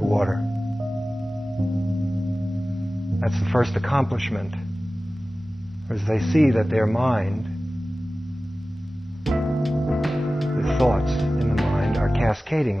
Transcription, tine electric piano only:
X:1
M:4/4
L:1/16
Q:"Swing 16ths" 1/4=78
K:Ddor
V:1 name="Tine electric piano"
f4 _e8- e2 z2 | z16 | z16 | [D,B,Fe]2 z [D,B,Fe]3 z [D,B,Fe]4- [D,B,Fe] a g f d |]
V:2 name="Tine electric piano" clef=bass
[A,,G,C]8 [^G,,^F,^B,]8 | [G,,F,_B,]6 z8 z2 | [G,,F,B,]16 | z16 |]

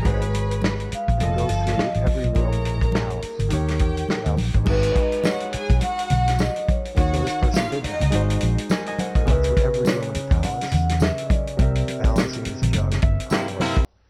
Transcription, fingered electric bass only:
X:1
M:4/4
L:1/16
Q:"Swing 16ths" 1/4=104
K:G#m
V:1 name="Fingered electric bass" clef=bass
G,,,6 z A,,, =F,,,2 =G,,,2 z =A,,, z B,,, | A,,,6 z G,,, D,,2 E,,2 z D,, A,,, =A,,, | G,,,2 z4 z B,,, z2 B,,,3 z3 | D,,2 z4 z C,, G,,,2 A,,, z4 z |
C,,2 z4 z E,, z2 E,,3 z3 | =C,,2 z4 z _B,,, F,,,2 =G,,, z4 z |]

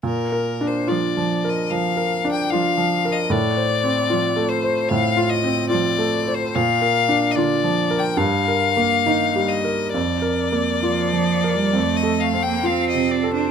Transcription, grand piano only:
X:1
M:4/4
L:1/8
Q:1/4=72
K:Bb
V:1 name="Grand piano"
(3B,, B D (3F F, B (3F, B D (3F F, B | (3A,, c C (3F A, c (3A,, F C (3F A, c | (3B,, B D (3F F, B (3G,, B B, (3E G, B | (3F,, B B, (3F F, B (3F,, A C (3F C, A |]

